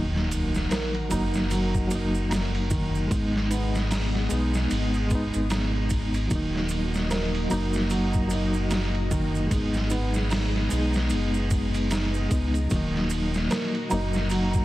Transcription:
Already playing: D#1 D#3 F#3 A#3 D#4 A#4 F#5, sub drop
0.16 snare
0.31 ride, maracas
0.54 snare, maracas
0.71 A#4, snare, ride, maracas
0.95 ride
1.09 F#1 F#3 A#3 D#4, ride, maracas
1.13 D#4
1.34 snare, maracas
1.51 F#3, ride, maracas
1.75 kick, maracas
1.87 F#3 A#3, ride, maracas
1.95 D#4
2.15 maracas
2.30 D#4, snare, ride, maracas
2.55 ride
2.70 D#3, kick, ride, maracas
2.95 maracas
3.07 G#3 B3 G#4 D#5, kick, ride
3.11 G#1 B3, maracas
3.16 D#4
3.36 snare
3.51 B3, ride, maracas
3.75 snare, maracas
3.91 D#4, snare, open hi-hat, maracas
4.15 snare
4.29 B1 G#3 B3, ride, maracas
4.33 D#4
4.54 snare, maracas
4.70 G#1, ride, maracas
4.94 maracas
5.07 G#3 B3, kick, ride, maracas
5.15 D#4
5.34 G#1, ride, maracas
5.50 D#4, snare, ride, maracas
5.90 kick, ride, maracas
6.14 ride, maracas
6.27 D#3 F#3 A#3 F#4, kick, ride, maracas
6.31 D#1 D#4
6.56 snare
6.69 ride, maracas
6.94 snare, maracas
7.11 A#4, snare, ride, maracas
7.35 ride
7.49 F#1 F#3 A#3 D#4, ride, maracas
7.54 D#4
7.73 snare, maracas
7.90 F#3, ride, maracas
8.13 kick, maracas
8.27 F#3, ride, maracas
8.31 A#3
8.36 D#4
8.54 maracas
8.70 D#4, snare, ride, maracas
8.95 ride
9.11 D#3, kick, ride, maracas
9.35 maracas
9.47 G#3 B3 G#4
9.51 G#1 B3, kick, ride, maracas
9.55 D#4
9.74 snare, maracas
9.90 B3, ride, maracas
10.14 snare, maracas
10.30 D#4, snare, open hi-hat, maracas
10.56 snare
10.69 B1 G#3 B3, ride, maracas
10.73 D#4
10.93 snare, maracas
11.10 F#1, ride, maracas
11.34 maracas
11.51 kick, ride, maracas
11.74 ride, maracas
11.91 D#4, snare, ride, maracas
12.14 maracas
12.29 C#2 G#3 B3, kick, ride, maracas
12.33 D#4
12.54 ride, maracas
12.68 D#3 F#3 A#3 F#4 D#5, kick, ride, maracas
12.72 D#1 A#3
12.76 D#4
12.96 snare
13.10 ride, maracas
13.34 snare, maracas
13.51 A#4, snare, ride, maracas
13.75 ride
13.90 F#1 F#3 A#3 D#4, ride, maracas
13.94 D#4
14.13 snare, maracas
14.30 F#3, ride, maracas
14.53 kick, maracas

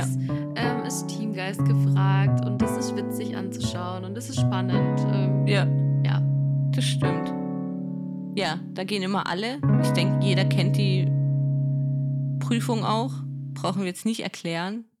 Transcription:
Already playing: C3 D3 F#3 C4 F#4 A4
0.29 D3
0.62 D#3 F#3 C#4 F#4 A4
1.59 C#3
2.27 B2
2.60 A2 A3 B3 G4 B4
3.64 A2
4.37 B2
4.72 C#3 G#3 B3 D#4 B4
7.02 D3 F#3 C4 F#4 A4
9.63 C#3
9.69 G#3
9.73 B3
9.79 D#4
9.84 B4

